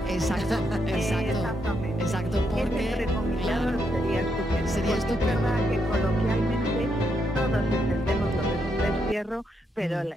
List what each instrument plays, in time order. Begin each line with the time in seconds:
Already playing: tuba A1, double bass section A1, detuned saw bass A1, trombone section E3 G3, french horn section C4 E4, cello section E4, felt piano B5 E6
0.04 synth arpeggio sound G4
0.21 double bass section A1, tuba A1, viola section G3, synth arpeggio sound A3, violin section C5 E5, felt piano B5, taiko
0.40 synth arpeggio sound G4
0.57 viola section G3, cello section D4, synth arpeggio sound E4, violin section C5 E5
0.76 synth arpeggio sound E4
0.92 tuba A1, double bass section A1, viola section G3, synth arpeggio sound A3, cello section C4, violin section C5 E5
1.11 taiko low-mid
1.28 viola section G3, synth arpeggio sound G4, violin section C5 E5, taiko low-mid
1.47 synth arpeggio sound E4
1.64 tuba A1, double bass section A1, viola section G3, synth arpeggio sound A3, violin section C5 E5, taiko
1.99 viola section G3, synth arpeggio sound C4, violin section C5 E5, felt piano E6
2.34 double bass section E1, tuba E1, detuned saw bass E1, synth arpeggio sound E3, trombone section E3 G3, viola section G3, cello section B3, french horn section B3 E4, violin section B4 E5, taiko
2.54 synth arpeggio sound E4, taiko low-mid
2.70 viola section G3, synth arpeggio sound B3, violin section B4 E5
2.89 synth arpeggio sound E4
3.07 double bass section E1, tuba E1, synth arpeggio sound E3, viola section G3, violin section B4 E5, taiko
3.25 synth arpeggio sound E4
3.42 viola section G3, synth arpeggio sound B3, violin section B4 E5
3.61 synth arpeggio sound B3
3.78 double bass section E1, tuba E1, synth arpeggio sound E3, viola section G3, cello section E4, violin section B4 E5
3.97 taiko low-mid
4.14 viola section G3, synth arpeggio sound E4, violin section B4 E5, taiko low-mid
4.32 synth arpeggio sound B3
4.50 double bass section E1, tuba E1, synth arpeggio sound E3, viola section G3, violin section B4 E5, taiko
4.85 viola section G3, synth arpeggio sound G3, cello section G4, violin section B4 E5
5.20 double bass section A1, detuned saw bass A1, tuba A1, viola section G3, synth arpeggio sound A3, french horn section C4, cello section F#4, violin section C5 E5, taiko
5.39 synth arpeggio sound G4, taiko low-mid
5.56 viola section G3, synth arpeggio sound E4, violin section C5 E5
5.76 synth arpeggio sound G4
5.93 double bass section A1, tuba A1, viola section G3, synth arpeggio sound A3, violin section C5 E5, taiko
6.11 synth arpeggio sound G4
6.28 viola section G3, cello section E4, synth arpeggio sound E4, violin section C5 E5
6.47 synth arpeggio sound E4
6.64 double bass section A1, tuba A1, viola section G3, synth arpeggio sound A3, cello section D4, violin section C5 E5
6.82 taiko low-mid
7.00 viola section G3, synth arpeggio sound G4, violin section C5 E5, taiko low-mid
7.18 synth arpeggio sound E4
7.35 double bass section A1, tuba A1, viola section G3, synth arpeggio sound A3, cello section C4, violin section C5 E5, felt piano G6, taiko mid
7.54 taiko low-mid
7.71 viola section G3, synth arpeggio sound C4, violin section C5 E5, taiko low-mid
7.90 taiko low
8.07 double bass section E1, tuba E1, detuned saw bass E1, synth arpeggio sound E3, trombone section E3 G3, viola section G3, french horn section B3 E4, cello section G4, violin section B4 E5, taiko
8.25 synth arpeggio sound E4, taiko low-mid
8.43 viola section G3, synth arpeggio sound B3, violin section B4 E5
8.61 synth arpeggio sound E4
8.78 double bass section E1, tuba E1, synth arpeggio sound E3, viola section G3, violin section B4 E5, felt piano F#6, taiko
8.97 synth arpeggio sound E4